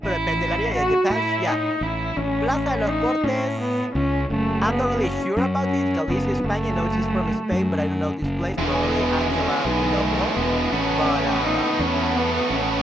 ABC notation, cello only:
X:1
M:6/8
L:1/8
Q:3/8=56
K:Alyd
V:1 name="Cello"
E2 F E D E | C C D C B, C | A, B, C C2 B, | A,4 z2 |
B,2 C B, A, B, | C2 D C B, C |]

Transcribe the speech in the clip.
pero depende del área. It depends, yeah. Plaza de los Cortes, I'm not really sure about this. Galicia, Spain. I know it's from Spain, but I don't know this place. Probably Angela will know more. But um,